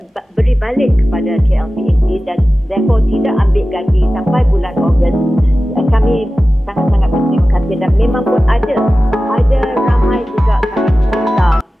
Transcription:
0.38 kick loud
0.38 closed hi-hat medium
0.52 closed hi-hat soft
0.76 1.10 A3 loud
0.76 1.10 C#4 medium
0.76 1.10 E4 medium
0.76 1.10 F#4 loud
0.76 closed hi-hat soft
0.88 kick medium
0.88 closed hi-hat medium
1.12 1.73 A3 medium
1.12 1.73 C#4 medium
1.12 1.74 E4 medium
1.12 1.74 G#4 medium
1.38 kick loud
1.38 closed hi-hat medium
1.63 closed hi-hat medium
1.76 1.98 A3 medium
1.76 1.98 C#4 medium
1.76 1.99 E4 medium
1.76 1.99 F#4 medium
1.76 closed hi-hat soft
1.88 kick medium
1.88 closed hi-hat medium
2.01 2.16 A3 medium
2.01 2.16 C#4 medium
2.01 2.17 E4 medium
2.01 2.17 F#4 loud
2.13 closed hi-hat soft
2.27 closed hi-hat medium
2.38 kick loud
2.38 closed hi-hat medium
2.52 closed hi-hat soft
2.76 3.10 A3 medium
2.76 3.10 C#4 medium
2.76 3.10 E4 medium
2.76 3.10 F#4 medium
2.76 closed hi-hat soft
2.88 kick loud
2.88 closed hi-hat medium
3.12 3.98 A3 medium
3.12 3.98 C#4 medium
3.12 3.99 E4 medium
3.12 3.99 F#4 loud
3.38 kick loud
3.38 closed hi-hat medium
3.63 closed hi-hat medium
3.77 closed hi-hat medium
3.88 kick loud
3.88 closed hi-hat medium
4.01 4.22 A3 medium
4.01 4.22 C#4 medium
4.01 4.23 E4 medium
4.01 4.23 F#4 medium
4.13 closed hi-hat soft
4.26 4.52 E3 medium
4.26 4.52 G#3 medium
4.26 4.52 B3 medium
4.26 4.52 C#4 loud
4.26 closed hi-hat soft
4.38 kick loud
4.38 closed hi-hat medium
4.52 closed hi-hat soft
4.76 5.10 E3 loud
4.76 5.10 G#3 medium
4.76 5.10 B3 medium
4.76 5.10 C#4 loud
4.76 closed hi-hat soft
4.88 kick loud
4.88 closed hi-hat medium
5.12 5.73 E3 medium
5.12 5.73 G#3 medium
5.12 5.73 B3 medium
5.12 5.74 D#4 medium
5.38 kick loud
5.38 closed hi-hat medium
5.63 closed hi-hat medium
5.76 5.98 E3 medium
5.76 5.98 G#3 medium
5.76 5.98 B3 medium
5.76 5.99 C#4 medium
5.76 closed hi-hat soft
5.88 kick loud
5.88 closed hi-hat medium
6.01 6.16 E3 medium
6.01 6.16 G#3 medium
6.01 6.17 B3 medium
6.01 6.17 C#4 loud
6.13 closed hi-hat soft
6.27 closed hi-hat soft
6.38 kick loud
6.38 closed hi-hat medium
6.52 closed hi-hat soft
6.76 7.10 E3 medium
6.76 7.10 G#3 medium
6.76 7.10 B3 medium
6.76 7.10 C#4 medium
6.76 closed hi-hat soft
6.88 kick loud
6.88 closed hi-hat medium
7.12 7.98 E3 medium
7.12 7.98 G#3 medium
7.12 7.99 B3 medium
7.12 7.99 C#4 loud
7.38 kick loud
7.38 closed hi-hat medium
7.63 closed hi-hat medium
7.77 closed hi-hat soft
7.88 kick loud
7.88 closed hi-hat medium
8.01 8.22 E3 medium
8.01 8.22 G#3 medium
8.01 8.23 B3 medium
8.01 8.23 C#4 medium
8.13 closed hi-hat soft
8.26 8.52 A3 medium
8.26 8.52 C#4 medium
8.26 8.52 E4 medium
8.26 8.52 F#4 loud
8.26 closed hi-hat soft
8.37 kick loud
8.37 closed hi-hat medium
8.37 cabasa medium
8.52 closed hi-hat soft
8.52 cabasa soft
8.63 cross-stick medium
8.63 open hi-hat loud
8.76 9.10 A3 loud
8.76 9.10 C#4 medium
8.76 9.10 E4 medium
8.76 9.10 F#4 loud
8.76 closed hi-hat soft
8.76 cabasa medium
8.88 kick loud
8.88 closed hi-hat medium
8.88 cabasa medium
9.02 cabasa soft
9.12 9.73 A3 medium
9.12 9.73 C#4 medium
9.12 9.74 E4 medium
9.12 9.74 G#4 medium
9.12 cross-stick medium
9.12 open hi-hat loud
9.27 cabasa medium
9.38 kick loud
9.38 closed hi-hat medium
9.38 cabasa medium
9.52 cabasa soft
9.63 cross-stick medium
9.63 open hi-hat loud
9.76 9.98 A3 medium
9.76 9.98 C#4 medium
9.76 9.98 E4 medium
9.76 9.99 F#4 medium
9.76 9.84 B5 medium
9.76 closed hi-hat soft
9.76 cabasa medium
9.88 9.97 B5 medium
9.88 kick loud
9.88 closed hi-hat medium
9.88 cabasa medium
10.01 10.16 A3 loud
10.01 10.16 C#4 medium
10.01 10.16 E4 medium
10.01 10.17 F#4 loud
10.01 cabasa soft
10.13 open hi-hat loud
10.27 closed hi-hat soft
10.27 cabasa medium
10.37 10.56 B5 medium
10.37 kick loud
10.37 closed hi-hat medium
10.37 cabasa medium
10.52 closed hi-hat soft
10.52 cabasa soft
10.63 cross-stick medium
10.63 open hi-hat loud
10.76 11.10 A3 medium
10.76 11.10 C#4 medium
10.76 11.10 E4 medium
10.76 11.10 F#4 medium
10.76 closed hi-hat soft
10.76 cabasa medium
10.87 kick loud
10.87 closed hi-hat medium
10.87 cabasa medium
11.02 cabasa soft
11.12 11.61 A3 medium
11.12 11.61 C#4 medium
11.12 11.61 E4 medium
11.12 11.61 F#4 loud
11.12 cross-stick medium
11.12 open hi-hat medium
11.27 11.43 B5 medium
11.27 cabasa medium
11.37 kick loud
11.37 closed hi-hat medium
11.37 cabasa medium
11.51 11.59 E6 medium
11.51 cabasa soft

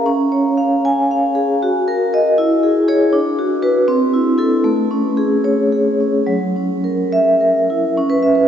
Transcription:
0.00 0.06 C#4 medium
0.00 0.10 A#4 medium
0.06 1.58 C#4 medium
0.32 0.74 C#5 medium
0.57 1.00 F5 medium
0.85 1.26 G#5 medium
1.11 1.52 F5 medium
1.35 1.62 G#4 medium
1.62 2.36 F#4 medium
1.88 2.12 A#4 medium
2.13 2.36 A#4 medium
2.13 2.36 D#5 medium
2.38 3.11 E4 medium
2.63 2.87 G#4 medium
2.88 3.11 G#4 medium
2.88 3.11 C#5 medium
3.13 3.86 D4 medium
3.39 3.61 F#4 medium
3.63 3.86 F#4 medium
3.63 3.86 B4 medium
3.88 4.64 C4 medium
4.13 4.37 E4 medium
4.38 4.62 E4 medium
4.38 4.63 A4 medium
4.64 6.24 A3 medium
4.91 5.35 C#4 medium
5.17 5.62 G#4 medium
5.44 5.89 C#5 medium
5.72 6.17 G#4 medium
6.00 6.29 C#4 medium
6.27 7.92 F#3 medium
6.56 7.02 C#4 soft
6.84 7.30 A#4 medium
7.12 7.58 E5 medium
7.41 7.86 A#4 soft
7.70 7.98 E4 soft
7.97 8.48 C#4 medium
8.10 8.31 B4 medium
8.23 8.44 E5 medium
8.35 8.48 B4 medium

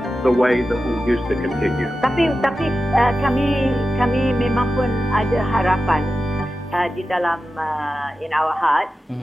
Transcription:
0.00 0.39 D4 loud
0.04 0.34 C2 medium
0.04 0.34 C3 medium
0.04 0.24 A#3 medium
0.04 0.33 C5 medium
0.28 0.48 C4 medium
0.52 1.37 A#1 medium
0.52 1.37 A#2 medium
0.52 0.99 D4 medium
0.52 1.37 D5 medium
0.75 0.97 D#4 medium
1.01 1.22 D4 medium
1.25 1.47 C4 medium
1.51 1.84 D2 medium
1.51 1.84 D3 medium
1.51 1.84 A#3 loud
1.51 2.43 F#5 medium
2.03 2.37 C2 medium
2.03 2.38 C3 medium
2.03 2.27 A3 medium
2.31 2.54 G3 medium
2.57 6.39 G1 medium
2.57 6.39 G2 medium
2.57 6.42 G3 medium
2.57 6.39 B3 medium
2.57 6.39 D4 medium
2.57 6.42 G4 medium
2.57 6.39 D5 medium

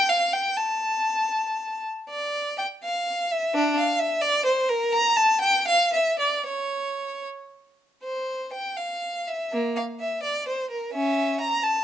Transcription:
0.10 0.33 F5 medium
0.33 0.57 G5 medium
0.57 1.84 A5 medium
2.10 2.55 D5 medium
2.58 2.66 G5 medium
2.84 3.31 F5 medium
3.31 3.55 E5 medium
3.54 3.77 D4 medium
3.77 4.00 F5 medium
3.99 4.23 E5 medium
4.22 4.46 D5 loud
4.46 4.69 C5 medium
4.69 4.93 A#4 medium
4.93 5.17 A#5 loud
5.17 5.42 A5 medium
5.41 5.67 G5 loud
5.68 5.93 F5 loud
5.93 6.19 E5 medium
6.19 6.46 D5 medium
6.46 7.25 C#5 medium
8.04 8.49 C5 medium
8.53 8.76 G5 medium
8.77 9.26 F5 medium
9.28 9.53 E5 medium
9.53 9.77 A#3 medium
9.76 9.84 F5 medium
10.00 10.24 E5 medium
10.23 10.47 D5 medium
10.48 10.71 C5 medium
10.71 10.94 A#4 medium
10.93 11.37 C#4 medium
10.93 11.39 E5 medium
11.41 11.63 A#5 medium
11.63 11.83 A5 medium

